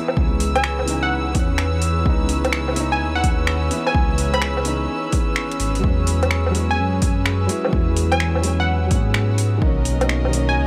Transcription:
0.00 0.13 E3 medium
0.00 0.17 B3 medium
0.00 9.58 C#4 medium
0.00 0.90 D#4 loud
0.00 0.21 E4 medium
0.00 5.80 G#4 medium
0.00 9.58 B4 medium
0.00 9.58 E6 medium
0.08 low woodblock medium
0.13 0.87 C#2 loud
0.13 0.84 E3 medium
0.13 0.86 B3 medium
0.13 kick loud
0.21 0.88 E4 medium
0.40 open hi-hat medium
0.56 0.80 G#5 medium
0.56 closed hi-hat soft
0.56 low woodblock medium
0.64 finger snap loud
0.79 low woodblock soft
0.86 1.36 C#2 medium
0.86 1.30 E3 medium
0.86 1.33 B3 medium
0.86 open hi-hat medium
0.90 1.34 D#4 medium
1.03 1.35 F#5 medium
1.31 2.05 E2 loud
1.31 2.00 E3 medium
1.31 kick loud
1.31 open hi-hat medium
1.35 2.04 B3 medium
1.35 2.06 C#4 medium
1.58 finger snap loud
1.82 open hi-hat medium
2.01 2.72 E3 medium
2.05 2.76 C#2 loud
2.05 2.75 B3 medium
2.05 2.76 D#4 loud
2.05 kick loud
2.29 open hi-hat medium
2.45 closed hi-hat soft
2.45 low woodblock medium
2.53 finger snap loud
2.68 3.67 E4 medium
2.68 low woodblock soft
2.76 3.02 C#2 medium
2.76 3.69 B3 medium
2.76 3.71 D#4 loud
2.76 open hi-hat medium
2.92 3.57 G#5 medium
3.00 3.70 D#2 medium
3.15 3.40 F#5 medium
3.24 kick loud
3.24 open hi-hat medium
3.47 finger snap loud
3.69 3.89 E3 medium
3.69 3.93 B3 medium
3.69 3.94 E4 medium
3.69 open hi-hat medium
3.87 4.11 G#5 medium
3.87 low woodblock medium
3.91 4.62 E3 medium
3.95 4.65 C#2 loud
3.95 4.63 B3 medium
3.95 4.66 E4 loud
3.95 kick loud
4.18 open hi-hat medium
4.34 4.81 B5 medium
4.34 closed hi-hat soft
4.34 low woodblock medium
4.42 finger snap loud
4.57 low woodblock soft
4.63 4.88 C#2 medium
4.63 5.07 E3 medium
4.63 5.11 B3 medium
4.63 5.12 D#4 medium
4.63 open hi-hat medium
5.09 5.80 E3 medium
5.09 open hi-hat medium
5.13 5.82 B3 medium
5.13 kick loud
5.17 5.84 C#4 medium
5.36 finger snap loud
5.52 closed hi-hat soft
5.60 5.82 G#1 medium
5.60 open hi-hat medium
5.75 open hi-hat soft
5.80 6.49 F#3 medium
5.84 6.54 E2 loud
5.84 6.53 G#3 medium
5.84 6.55 C#4 loud
5.84 9.58 G#4 medium
5.84 kick loud
6.07 open hi-hat medium
6.23 closed hi-hat soft
6.23 low woodblock medium
6.31 finger snap loud
6.46 low woodblock soft
6.50 6.79 E2 medium
6.50 7.45 F#3 medium
6.50 7.47 G#3 medium
6.55 7.49 C#4 loud
6.55 open hi-hat medium
6.71 7.35 G#5 medium
6.78 7.48 F#2 medium
7.02 kick loud
7.02 open hi-hat medium
7.26 finger snap loud
7.47 7.66 F#3 medium
7.47 7.70 G#3 medium
7.47 7.72 E4 loud
7.47 open hi-hat medium
7.65 8.39 F#3 medium
7.65 low woodblock medium
7.72 8.43 E2 loud
7.72 8.41 G#3 medium
7.72 8.43 E4 loud
7.72 kick loud
7.97 open hi-hat medium
8.12 8.36 G#5 medium
8.12 closed hi-hat soft
8.12 low woodblock medium
8.20 finger snap loud
8.35 low woodblock soft
8.41 8.92 E2 medium
8.41 8.85 F#3 medium
8.41 8.89 G#3 medium
8.41 open hi-hat medium
8.45 8.90 C#4 medium
8.60 8.91 F#5 medium
8.87 9.58 F#3 medium
8.91 9.61 G#2 loud
8.91 9.60 G#3 medium
8.91 9.62 B3 medium
8.91 kick loud
8.91 open hi-hat medium
9.14 finger snap loud
9.38 open hi-hat medium
9.58 10.32 B1 loud
9.58 10.27 D#3 medium
9.58 10.67 F#4 medium
9.58 10.67 A#4 medium
9.58 10.67 D#5 medium
9.62 10.31 A#3 medium
9.62 10.33 C#4 loud
9.62 kick loud
9.85 open hi-hat medium
10.01 closed hi-hat soft
10.01 low woodblock medium
10.09 finger snap loud
10.25 10.67 D#3 medium
10.25 low woodblock soft
10.33 10.58 B1 medium
10.33 10.67 A#3 medium
10.33 open hi-hat medium
10.37 10.67 C#4 loud
10.49 10.67 G#5 medium
10.57 10.67 C#2 medium

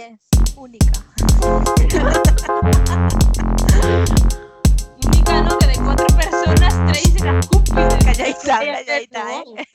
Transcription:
0.33 0.44 F1 medium
0.33 kick loud
0.33 closed hi-hat medium
0.46 closed hi-hat soft
0.81 kick loud
0.81 closed hi-hat medium
0.94 closed hi-hat soft
1.18 1.40 F1 medium
1.18 closed hi-hat soft
1.29 kick loud
1.29 closed hi-hat medium
1.42 1.64 F1 medium
1.42 1.57 F4 medium
1.42 1.57 G#4 medium
1.42 1.57 C5 loud
1.42 closed hi-hat soft
1.66 1.75 F4 medium
1.66 1.75 G#4 medium
1.66 1.75 C5 medium
1.66 closed hi-hat soft
1.77 kick loud
1.77 closed hi-hat medium
1.90 2.12 G1 medium
1.90 closed hi-hat soft
2.14 2.23 F4 medium
2.14 2.23 G#4 medium
2.14 2.23 C5 loud
2.14 closed hi-hat soft
2.25 kick loud
2.25 closed hi-hat medium
2.38 closed hi-hat soft
2.49 2.60 F4 medium
2.49 2.60 G#4 medium
2.49 2.60 C5 medium
2.62 3.08 F2 medium
2.73 kick loud
2.73 closed hi-hat medium
2.86 closed hi-hat soft
3.10 3.32 F1 medium
3.10 closed hi-hat soft
3.21 kick loud
3.21 closed hi-hat medium
3.34 3.67 F1 medium
3.34 closed hi-hat medium
3.58 closed hi-hat soft
3.69 3.80 F1 medium
3.69 kick loud
3.69 closed hi-hat medium
3.82 4.04 F2 medium
3.82 3.97 F4 medium
3.82 3.97 G#4 medium
3.82 3.97 C5 medium
3.82 closed hi-hat soft
4.06 4.15 F1 medium
4.06 closed hi-hat soft
4.17 4.28 F1 medium
4.17 kick loud
4.17 closed hi-hat medium
4.30 closed hi-hat soft
4.65 kick loud
4.65 closed hi-hat medium
4.78 closed hi-hat soft
5.02 5.24 F1 medium
5.02 closed hi-hat soft
5.13 kick loud
5.13 closed hi-hat medium
5.26 5.48 F1 medium
5.26 5.41 F4 medium
5.26 5.41 G#4 medium
5.26 5.41 C5 loud
5.26 closed hi-hat soft
5.50 5.59 F4 medium
5.50 5.59 G#4 medium
5.50 5.59 C5 medium
5.50 closed hi-hat soft
5.61 kick loud
5.61 closed hi-hat medium
5.74 5.96 G1 medium
5.74 closed hi-hat soft
5.98 6.07 F4 medium
5.98 6.07 G#4 medium
5.98 6.07 C5 medium
5.98 closed hi-hat soft
6.09 kick loud
6.09 closed hi-hat medium
6.22 closed hi-hat soft
6.33 6.44 F4 medium
6.33 6.44 G#4 medium
6.33 6.44 C5 medium
6.46 6.92 F2 medium
6.57 kick loud
6.57 closed hi-hat medium
6.70 closed hi-hat soft
6.94 closed hi-hat soft
7.05 kick loud
7.05 closed hi-hat medium
7.18 7.40 F2 medium
7.18 closed hi-hat soft
7.42 closed hi-hat soft
7.53 kick loud
7.53 closed hi-hat medium
7.66 7.99 F1 medium
7.66 closed hi-hat soft
7.77 7.94 F4 medium
7.77 7.94 G#4 medium
7.77 7.94 C5 medium
7.90 closed hi-hat soft
8.01 8.12 F1 medium
8.01 kick loud
8.01 closed hi-hat medium
8.14 closed hi-hat soft

